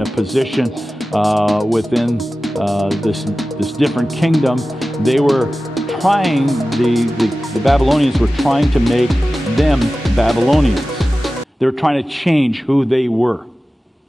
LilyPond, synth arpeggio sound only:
\new Staff \with { instrumentName = "Synth arpeggio sound" } { \time 4/4 \key ees \minor \tempo 4 = 126 ees'16 bes'16 ees'16 ees''16 ees'16 bes'16 ees'16 ees''16 ees'16 bes'16 ees'16 ees''16 ees'16 bes'16 ees'16 ees''16 | ees'16 bes'16 ees'16 ees''16 ees'16 bes'16 ees'16 ees''16 ees'16 bes'16 ees'16 ees''16 ees'16 bes'16 ees'16 ees''16 | ees'16 bes'16 ees'16 ees''16 ees'16 bes'16 ees'16 ees''16 ees'16 bes'16 ees'16 ees''16 ees'16 bes'16 ees'16 ees''16 | ees'16 bes'16 ees'16 ees''16 ees'16 bes'16 ees'16 ees''16 ees'16 bes'16 ges'16 ges'16 bes''16 ees'16 bes''16 bes'16 |
cis'16 fis'16 cis'16 b'16 cis'16 fis'16 cis'16 b'16 cis'16 fis'16 cis'16 b'16 cis'16 fis'16 cis'16 b'16 | cis'16 fis'16 cis'16 b'16 cis'16 fis'16 cis'16 b'16 cis'16 fis'16 cis'16 b'16 cis'16 fis'16 cis'16 b'16 | }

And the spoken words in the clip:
a position uh, within uh, this, this different kingdom. They were trying, the, the, the Babylonians were trying to make them Babylonians. They were trying to change who they were.